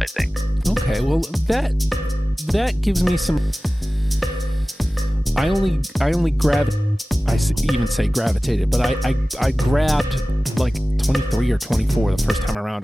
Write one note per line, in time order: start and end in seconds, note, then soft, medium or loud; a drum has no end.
0.07 cabasa medium
0.18 0.60 G#1 loud
0.18 kick medium
0.18 cabasa medium
0.36 cross-stick soft
0.36 cabasa soft
0.64 1.02 D#1 loud
0.64 cabasa medium
0.76 kick medium
0.76 cross-stick medium
0.76 cabasa medium
0.95 cabasa soft
1.05 1.19 G#1 medium
1.23 cabasa medium
1.34 kick medium
1.34 cabasa soft
1.50 1.88 G#1 medium
1.50 cabasa soft
1.81 cabasa medium
1.92 2.33 G#1 medium
1.92 kick medium
1.92 cross-stick medium
1.92 cabasa soft
2.10 cabasa soft
2.38 cabasa medium
2.49 2.91 G#1 loud
2.49 kick medium
2.49 cabasa medium
2.67 cabasa soft
2.94 3.33 D#1 loud
2.94 cabasa medium
3.07 kick medium
3.07 cross-stick medium
3.07 cabasa medium
3.25 cabasa soft
3.35 3.50 G#1 medium
3.53 cabasa medium
3.64 kick medium
3.64 cabasa soft
3.81 4.19 G#1 loud
3.81 cabasa soft
4.11 cabasa medium
4.22 4.64 G#1 medium
4.22 kick medium
4.22 cross-stick medium
4.22 cabasa soft
4.40 cabasa soft
4.69 cabasa medium
4.80 5.21 G#1 medium
4.80 kick medium
4.80 cabasa medium
4.97 cross-stick soft
4.97 cabasa soft
5.25 5.63 D#1 loud
5.25 cabasa medium
5.38 kick medium
5.38 cross-stick loud
5.38 cabasa soft
5.55 cabasa soft
5.66 5.81 G#1 medium
5.84 cabasa medium
5.95 kick loud
5.95 cabasa soft
6.12 6.50 G#1 medium
6.12 cabasa soft
6.42 cabasa medium
6.53 6.95 G#2 medium
6.53 kick medium
6.53 cross-stick medium
6.53 cabasa soft
6.71 cabasa soft
7.00 cabasa medium
7.11 7.52 G#1 loud
7.11 kick loud
7.11 cabasa medium
7.28 mid tom medium
7.28 cabasa soft
7.57 7.94 D#1 loud
7.57 cabasa medium
7.69 kick loud
7.69 cross-stick loud
7.69 cabasa medium
7.86 cabasa soft
7.97 8.12 G#1 medium
8.15 cabasa medium
8.26 kick loud
8.26 cabasa medium
8.43 8.81 G#1 medium
8.43 cabasa soft
8.73 cabasa medium
8.84 9.25 G#1 loud
8.84 kick loud
8.84 cross-stick loud
8.84 cabasa medium
9.02 cabasa soft
9.31 cabasa medium
9.42 9.83 G#1 loud
9.42 kick loud
9.42 cabasa medium
9.59 cross-stick soft
9.59 mid tom medium
9.59 cabasa soft
9.87 10.25 D#1 loud
9.87 cabasa medium
9.99 kick loud
9.99 cross-stick loud
9.99 cabasa medium
10.17 cabasa soft
10.28 10.42 G#1 medium
10.46 mid tom medium
10.46 cabasa medium
10.57 kick loud
10.57 cabasa medium
10.74 11.12 G#1 loud
10.74 cabasa soft
11.03 cabasa medium
11.15 11.56 G#1 medium
11.15 kick loud
11.15 cross-stick loud
11.15 cabasa medium
11.32 cabasa soft
11.61 cabasa medium
11.72 12.14 G#1 loud
11.72 kick loud
11.72 cabasa medium
11.89 mid tom medium
11.89 cabasa soft
12.18 12.55 D#1 loud
12.18 cabasa medium
12.30 kick loud
12.30 cross-stick loud
12.30 cabasa medium
12.47 cabasa soft